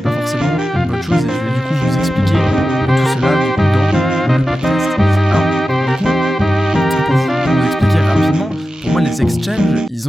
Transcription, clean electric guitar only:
\new Staff \with { instrumentName = "Clean electric guitar" } { \time 4/4 \key c \minor \tempo 4 = 170 r4 <d' f' bes'>8 r4. <d' f' bes'>8 r8 | r4 <c' ees' g'>8 r4. <c' ees' g'>8 r8 | r4 <c' ees' g'>8 r4. <c' ees' f'>8 r8 | r4 <c' ees' g'>8 r4. <c' ees' g'>8 r8 |
r4 <c' ees' g'>8 r4. <c' ees' g'>8 r8 | r4 <c' ees' g'>8 r4. <c' ees' g'>8 r8 | r4 <bes ees' g'>8 r4. <bes ees' g'>8 r8 | }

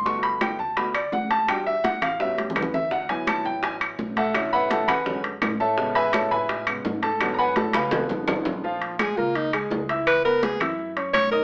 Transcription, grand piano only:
<<
  \new Staff \with { instrumentName = "Grand piano" } { \time 4/4 \key a \major \tempo 4 = 168 cis'''8 b''8 g''8 a''8 b''8 d''8 fis''8 a''8 | g''8 e''8 fis''8 eis''8 e''8 g'8 b'8 e''8 | fis''8 gis''8 a''8 g''8 gis''8 r4 <a' e'' fis'' a''>8~ | <a' e'' fis'' a''>8 <b' e'' fis'' b''>8 <a' e'' fis'' a''>8 <b' fis'' gis'' b''>4 r4 <a' cis'' e'' a''>8~ |
<a' cis'' e'' a''>8 <b' e'' gis'' b''>8 <a' cis'' e'' a''>8 <b' e'' gis'' b''>4 r4 <a' a''>8~ | <a' a''>8 <b' fis'' gis'' ais'' b''>8 <a' a''>8 <b' eis'' gis'' b''>4 r4. | \key des \major <f f' f''>4 <aes aes' aes''>8 <bes bes' bes''>4 <aes aes' aes''>4 <e' e'' e'''>8~ | <e' e'' e'''>8 <ces' ces'' ces'''>4 <fes' fes'' fes'''>4 <des' des'' des'''>4 <ees' ees'' ees'''>8 | }
  \new Staff \with { instrumentName = "Grand piano" } { \time 4/4 \key a \major <a b fis'>4. r8 <a b fis'>8 r4. | <g d' fis'>8 r4. <g b cis' fis'>8 r4. | r8 <fis b e'>2.~ <fis b e'>8 | <d e a cis'>4. r8 <d fis gis cis'>8 r4. |
<cis gis b>2~ <cis gis b>8 <cis gis b>8 r4 | <d fis b>2 <eis gis b>2 | \key des \major r1 | r1 | }
>>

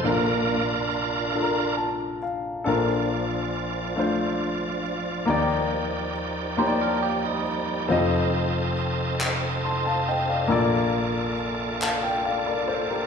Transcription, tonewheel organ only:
\new Staff \with { instrumentName = "Tonewheel organ" } { \time 6/8 \key bes \major \tempo 4. = 46 << { <f' bes'>2 r4 | <f d''>2.~ | <f d''>2. | <c' ees''>2. |
<bes d''>2. | } \\ { <bes, bes d'>8 r2 r8 | f'2. | <ees' g'>2. | <f' a'>2.~ |
<f' a'>2. | } >> }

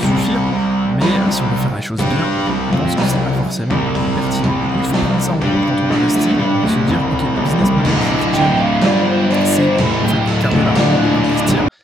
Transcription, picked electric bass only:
\new Staff \with { instrumentName = "Picked electric bass" } { \clef bass \time 4/4 \key c \mixolydian \tempo 4 = 62 c,8 c,8 c,16 c,8 r16 g,8 c,16 f,16 c,8 r16 c,16~ | c,8 c,8 c,8 g,8 d,8 g,16 d,16 c,8 c,16 c,16 | d,,4 g,,4 a,,16 d,,8 d,,4 gis,,16 | }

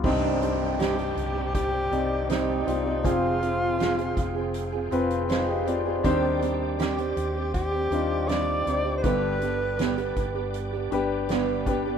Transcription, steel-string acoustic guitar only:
\new Staff \with { instrumentName = "Steel-string acoustic guitar" } { \time 4/4 \key c \minor \tempo 4 = 80 <c ees g c' d' g'>8 <g c' d' g'>8 <c ees g c' d' g'>16 <g c' d' g'>8 <g c' d' g'>8 <g c' d' g'>16 <g c' d' g'>8 <c ees g c' g'>8 <g c' d' g'>16 <g c' d' g'>16 | <f c' f' aes'>8 <f c' f' aes'>8 <f c' f' aes'>16 <c' f' aes'>8 <c' f' aes'>8 <c' f' aes'>16 <f c' f' aes'>8 <f c' f' aes'>8 <f c' f' aes'>16 <c' f' aes'>16 | <ees g c' d' g'>8 <g c' d' g'>8 <ees g c' d' g'>16 <c' d' g'>8 <c' d' g'>8 <c' d' g'>16 <g c' d' g'>8 <ees g c' d' g'>8 <g c' d' g'>16 <c' d' g'>16 | <g, d g b d' g'>8 <g b d' g'>8 <g, d g b d' g'>16 <g b d' g'>8 <g b d' g'>8 <g b d' g'>16 <g b d' g'>8 <g, d g b d' g'>8 <g b d' g'>16 <g b d' g'>16 | }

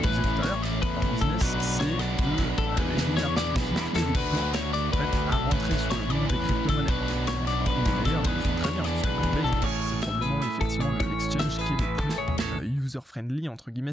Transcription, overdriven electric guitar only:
\new Staff \with { instrumentName = "Overdriven electric guitar" } { \time 7/8 \key a \major \tempo 4 = 153 <a, e a cis' e'>4. <a, e a cis' e'>2 | <b, fis b d' fis'>4. <b, fis b d' fis'>2 | <e b d' gis'>4. <e b d' gis'>2 | <d a d' fis'>4. <d a d' fis'>2 |
<a, e a cis' e'>4. <a, e a cis' e'>2 | <b, fis b d' fis'>4. <b, fis b d' fis'>2 | <e b d' gis'>4. <e b d' gis'>2 | r2. r8 |
r2. r8 | r2. r8 | }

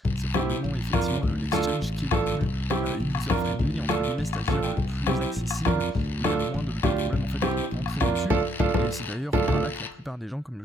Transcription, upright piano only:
\new Staff \with { instrumentName = "Upright piano" } { \time 4/4 \key d \minor \tempo 4 = 204 r4 <c' e' g'>8 r4. <d' f' bes'>8 r8 | r4 <d' f' a'>8 r4. <d' f' a'>8 r8 | r4 <c' e' g'>8 r4. <d' f' bes'>8 r8 | r4 <d' f' a'>8 r4. <d' f' a' d''>8 g''8 |
r4 <c' e' g'>8 r4. <d' f' bes'>8 r8 | r4 <d' f' a'>8 r4. <d' f' g'>8 r8 | r4 <c' e' g'>8 r4. <d' f' bes'>8 r8 | <d' f' a'>8 r8 <d' f' a'>8 <d' f' a'>8 r4. <d' f' a'>8 |
<d' f' a'>8 r2. r8 | }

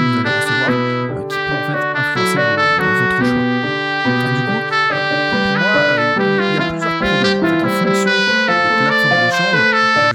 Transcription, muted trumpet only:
\new Staff \with { instrumentName = "Muted trumpet" } { \time 4/4 \key g \mixolydian \tempo 4 = 142 e'8 d'8 d'8 e'4 r8 g'4 | fis'8 d'8 e'8 fis'8 a'8 fis'4 g'8~ | g'2. a'8 g'8~ | g'4 b'4 a'8 g'8 f'8 f'8 |
e'8 f'8 g'8 f'8 e'8 e'8 b'4 | a'4 d''4 c''8 b'8 a'4 | }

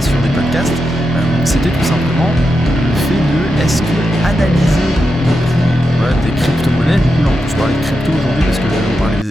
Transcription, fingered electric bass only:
\new Staff \with { instrumentName = "Fingered electric bass" } { \clef bass \time 4/4 \key cis \minor \tempo 4 = 104 cis,,8 e,,2 cis,,8 e,,4~ | e,,8 cis,,4. d,,8 a,,4 cis,,8 | cis,,8 e,,2 cis,,8 e,,4~ | e,,8 cis,,2 fis,,4 g,,8 | }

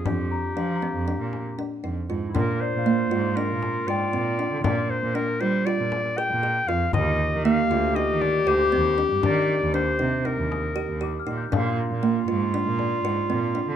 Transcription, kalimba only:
\new Staff \with { instrumentName = "Kalimba" } { \time 9/8 \key bes \mixolydian \tempo 4. = 79 d'4 d'8 c'8 d'4 d'8 ees'8 f'8 | d'4 bes8 f'8 d'4 f'8 c'8 d'8 | d'4 d'8 f'8 f'4 aes'8 aes'8 f'8 | d4 bes8 f'8 ees'4 g'8 c'8 d'8 |
d'4 d'8 ees'8 ees'4 g'8 g'8 ees'8 | d'4 bes8 f'8 d'4 f'8 c'8 d'8 | }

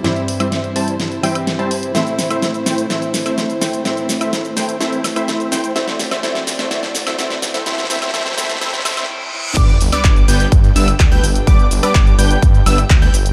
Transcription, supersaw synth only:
\new Staff \with { instrumentName = "Supersaw synth" } { \time 4/4 \key g \major \tempo 4 = 126 <g c' e' c'' e''>8 r16 <g c' e' c'' e''>8. <g c' e' c'' a''>8 r8 <g c' e' c'' g''>16 r8 <g c' e' c'' a''>16 r8 | <a c' e' c'' e''>8 r16 <a c' e' c'' e''>8. <a c' e' c'' g''>8 <a c' e' c'' e''>8 r16 <a c' e' c'' e''>8. <a c' e' c'' g''>8 | <a c' e' c'' e''>8 r16 <a c' e' c'' e''>8. <a c' e' c'' g''>8 <a c' e' c'' e''>8 r16 <a c' e' c'' e''>8. <a c' e' c'' g''>8 | <a c' e' c'' e''>8 r16 <a c' e' c'' e''>16 <a c' e' c'' e''>8 r16 <a c' e' c'' e''>16 <a c' e' c'' e''>8 r16 <a c' e' c'' e''>16 <a c' e' c'' e''>8 r16 <a c' e' c'' e''>16 |
<a c' e' c'' e''>8 <a c' e' c'' e''>8 <a c' e' c'' e''>8 <a c' e' c'' e''>8 <a c' e' c'' e''>8 <a c' e' c'' e''>8 r4 | <g b d' b' d''>8 r16 <g b d' b' d''>8. <g b d' b' g''>8 r8 <g b d' b' e''>16 r8 <g b d' b' g''>16 r8 | <g b d' b' d''>8 r16 <g b d' b' d''>8. <g b d' b' g''>8 r8 <g b d' b' e''>16 r8 <g b d' b' g''>16 r8 | }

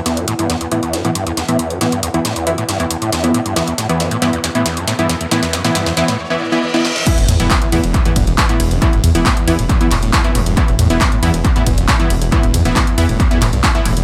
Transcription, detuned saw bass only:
\new Staff \with { instrumentName = "Detuned saw bass" } { \clef bass \time 4/4 \key e \minor \tempo 4 = 137 r1 | r1 | r1 | r1 |
r16 e,,16 e,16 e,,16 r8 e,16 e,,16 r16 e,16 e,,16 e,,16 r8 e,,16 e,,16 | r16 e,,16 e,16 e,,16 r8 e,16 e,,16 r16 e,16 e,,16 e,,16 r8 e,,16 e,,16 | r16 e,,16 e,16 e,,16 r8 e,16 e,,16 r16 e,16 e,,16 e,,16 r8 e,,16 e,,16 | r16 e,,16 e,16 e,,16 r8 e,16 e,,16 r16 e,16 e,,16 b,,16 r8 e,,16 e,,16 | }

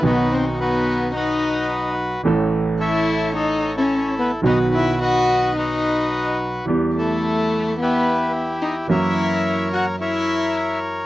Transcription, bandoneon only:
\new Staff \with { instrumentName = "Bandoneon" } { \time 4/4 \key b \phrygian \tempo 4 = 109 << { b'8 c''8 b'4 dis''4. r8 | r4 e''4 dis''8. cis''8. b'8 | dis''8 e''8 fis''4 dis''4. r8 | r8 a'4. b'4 r8 dis''8 |
e''4. fis''8 e''4. r8 | } \\ { <dis' fis'>4 <dis' fis'>4 <fis' b'>2 | r4 <a' cis''>4 a'8. <e' a'>4~ <e' a'>16 | <fis' b'>4 <b' dis''>4 <fis' b'>2 | r8 e'4. <e' g'>2 |
<ais' cis''>2 <ais' cis''>2 | } >> }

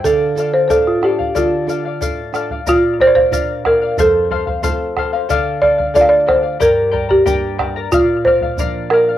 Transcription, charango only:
\new Staff \with { instrumentName = "Charango" } { \time 2/4 \key d \minor \tempo 4 = 92 <a' d'' f''>8 <a' d'' f''>16 <d'' f''>16 <a' d'' f''>8 <a' d'' f''>16 <d'' f''>16 | <a' d'' f''>8 <a' d'' f''>16 <d'' f''>16 <a' d'' f''>8 <a' d'' f''>16 <d'' f''>16 | <bes' d'' f''>8 <bes' d'' f''>16 <d'' f''>16 <bes' d'' f''>8 <bes' d'' f''>16 <d'' f''>16 | <a' c'' f''>8 <a' c'' f''>16 <c'' f''>16 <a' c'' f''>8 <a' c'' f''>16 <c'' f''>16 |
<a' d'' f''>8 <a' d'' f''>16 <d'' f''>16 <a' d'' f''>8 <a' d'' f''>16 <d'' f''>16 | <g' bes' d'' g'' bes''>8 <bes' d'' g'' bes''>16 <bes' d'' bes''>16 <g' bes' d'' g'' bes''>8 <bes' d'' g'' bes''>16 <bes' d'' bes''>16 | <bes' d'' f''>8 <bes' d'' f''>16 <d'' f''>16 <bes' d'' f''>8 <bes' d'' f''>16 <d'' f''>16 | }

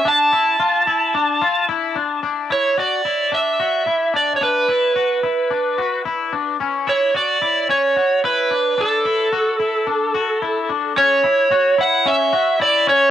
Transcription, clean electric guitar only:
\new Staff \with { instrumentName = "Clean electric guitar" } { \time 4/4 \key b \dorian \tempo 4 = 110 d'8 e'8 f'8 e'8 d'8 f'8 e'8 d'8 | d'8 e'8 fis'8 e'8 d'8 fis'8 e'8 d'8 | d'8 e'8 fis'8 e'8 d'8 fis'8 e'8 d'8 | cis'8 e'8 fis'8 e'8 cis'8 fis'8 e'8 d'8 |
d'8 e'8 fis'8 e'8 d'8 fis'8 e'8 d'8 | cis'8 e'8 fis'8 e'8 cis'8 fis'8 e'8 cis'8 | }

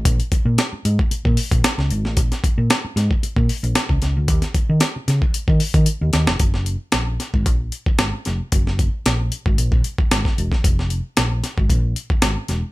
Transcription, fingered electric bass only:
\new Staff \with { instrumentName = "Fingered electric bass" } { \clef bass \time 4/4 \key ges \lydian \tempo 4 = 113 bes,,16 r8 bes,16 r8 aes,16 r8 bes,16 r16 bes,,16 r16 des,16 aes,,16 a,,16 | bes,,16 r8 bes,16 r8 aes,16 r8 bes,16 r16 bes,,16 r16 des,16 des,16 d,16 | ees,16 r8 ees16 r8 des16 r8 ees16 r16 ees16 r16 ees,16 ees,16 f,,16 | ges,,8. r16 bes,,8 r16 aes,,16 bes,,8 r8 aes,,16 r16 f,,16 r16 |
ges,,8. r16 bes,,8 r16 aes,,16 bes,,8 r8 aes,,16 r16 e,,16 r16 | f,,8. r16 bes,,8 r16 aes,,16 bes,,8 r8 aes,,16 r16 e,,16 r16 | }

